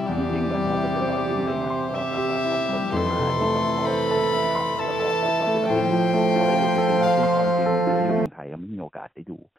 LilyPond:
<<
  \new Staff \with { instrumentName = "Violin" } { \time 3/4 \key f \lydian \tempo 4 = 66 d''4. c''8 e''4 | c'''4 b''4 a''4 | g''4. f''8 r4 | }
  \new Staff \with { instrumentName = "Violin" } { \time 3/4 \key f \lydian g'2 g'4 | a'2 a'4 | c''2. | }
  \new Staff \with { instrumentName = "Grand piano" } { \time 3/4 \key f \lydian e,16 e16 g16 e'16 c''16 g'16 e''16 c'''16 e''16 g'16 e'16 g16 | f,16 c16 a16 e'16 c''16 a'16 e''16 c'''16 e''16 a'16 e'16 a16 | a,16 f16 a16 f'16 c''16 a'16 f''16 c'''16 f''16 a'16 f'16 a16 | }
  \new Staff \with { instrumentName = "Cello" } { \clef bass \time 3/4 \key f \lydian c2 c4 | e2 e4 | f2. | }
>>